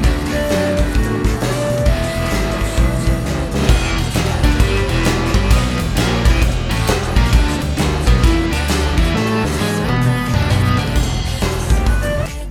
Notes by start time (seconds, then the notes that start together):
0.03 D2 D3 A3 D4 F#4, kick, open hi-hat
0.33 D2 D5, open hi-hat
0.49 F#2, snare, open hi-hat
0.79 B4, kick, open hi-hat
0.95 A2 F#4, kick, open hi-hat
1.25 A2 A4, kick, open hi-hat
1.41 B2 D5, snare, open hi-hat
1.70 B2, open hi-hat
1.86 E1 E3 G#3 B3 E4 E5, kick, open hi-hat
2.15 E1, open hi-hat
2.31 G#1, snare, open hi-hat
2.61 G#1, kick, open hi-hat
2.77 B1, kick, open hi-hat
3.07 B1, kick, open hi-hat
3.22 C#2, snare
3.52 C#2, snare
3.62 snare
3.69 E1 E2 E3, kick, crash
3.97 E1 E2, ride
4.13 E1 E2, snare, ride
4.43 D2 D3 D4, kick, ride
4.54 snare
4.60 G1 G2 G3, kick, ride
4.88 E1 E2 E3, ride
5.05 snare, ride
5.34 G1 G2 G3, kick, ride
5.50 B1 B2 B3, kick, ride
5.79 E1 E2, ride
5.96 A#1 A#2 A#3, snare, ride
6.25 E1 E2 E3, kick, ride
6.35 snare
6.41 E1 E2, kick, ride
6.69 A1 A2 A3, ride
6.86 E1 E2, snare, ride
7.16 A#1 A#2 A#3, kick, ride
7.32 D2 D3 D4, kick, ride
7.62 D2 D3, ride
7.77 D2 D3, snare, ride
8.06 B1 B2 B3, kick, ride
8.17 snare
8.23 E2 E3 E4, kick, ride
8.51 D2 D3 D4, ride
8.68 snare, ride
8.97 E2 E3 E4, kick, ride
9.14 A2 A3 A4, snare
9.42 D2 D3, snare
9.53 snare
9.59 G#2 G#3 G#4, high tom
9.87 B2 B3 B4, high tom
9.96 mid tom
10.05 mid tom
10.33 D2 D3 D4, mid tom
10.42 mid tom
10.50 B1 B2 B3, mid tom
10.78 D2 D3 D4, floor tom
10.87 floor tom
10.96 E1, kick, crash
11.24 E1
11.41 E1, snare, open hi-hat
11.70 D2 G4, kick
11.86 G1 B4, kick, open hi-hat
12.02 D5
12.16 E1 E5